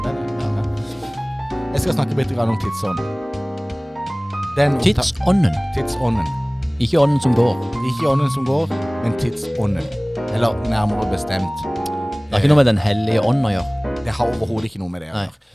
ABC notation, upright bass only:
X:1
M:4/4
L:1/8
Q:"Swing" 1/4=164
K:Fm
V:1 name="Upright bass" clef=bass
B,,,2 A,,,2 B,,,2 C,,2 | =A,,,2 =A,,2 G,,2 ^F,,2 | A,, z G,,2 E,,2 G,,2 | F,,2 B,,,2 C,, z G,,,2 |
B,,,2 C,,2 =D,,2 F,,2 | G,,2 B,,2 C,2 G,,2 | F,, z E,,2 C,,2 B,,,2 | A,,,2 (3B,,, A,,, _G,,, D,, z E,,2 |
_G,,2 =D,,2 E,, z F,,2 | =D,,2 C,,2 _D,,2 E,,2 |]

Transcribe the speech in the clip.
Det det. Ja. Ja. Jeg skal snakke litt om tidsånden. Den Tidsånden. tidsånden. Ikke ånden som går. Ikke ånden som går, men tidsånden. Eller nærmere bestemt. Det har ikke noe med Den hellige ånd å gjøre. Det har overhodet ikke noe med det å gjøre.